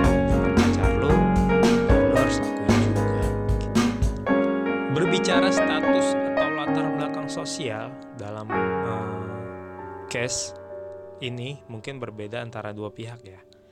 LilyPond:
<<
  \new Staff \with { instrumentName = "Grand piano" } { \time 4/4 \key fis \major \tempo 4 = 113 <cis' cis''>8. <ais ais'>8. <ais ais'>8 <gis gis'>8. <ais ais'>8. <cis' cis''>8 | <dis' dis''>4 r2. | <cis' cis''>8. <ais ais'>8. ais'8 <cis' cis''>8 <dis' dis''>8 <cis' cis''>4 | <dis' dis''>2. r4 |
<fis' gis' ais'>1~ | <fis' gis' ais'>1 | }
  \new Staff \with { instrumentName = "Grand piano" } { \clef bass \time 4/4 \key fis \major r8 <fis gis ais>2. <gis ais b>8 | r4. <gis ais b>8 r2 | <fis gis ais>4. <fis gis ais>8 r2 | r8 <dis ais cis'>4. r2 |
fis,1~ | fis,1 | }
  \new Staff \with { instrumentName = "Analog synth bass" } { \clef bass \time 4/4 \key fis \major fis,,4 fis,,4 fis,,4. gis,,8~ | gis,,8 r8 gis,,2. | r1 | r1 |
r1 | r1 | }
  \new DrumStaff \with { instrumentName = "Drums" } \drummode { \time 4/4 <hh bd>8 <hh bd>8 <hh sn>8 <hh bd>8 <hh bd>8 <hh bd>8 <hh sn>8 <hh bd>8 | hh8 hh8 <hh sn>8 hh8 <hh bd>8 <hh bd>8 <hh sn>8 <hh bd>8 | r4 r4 r4 r4 | r4 r4 r4 r4 |
r4 r4 r4 r4 | r4 r4 r4 r4 | }
>>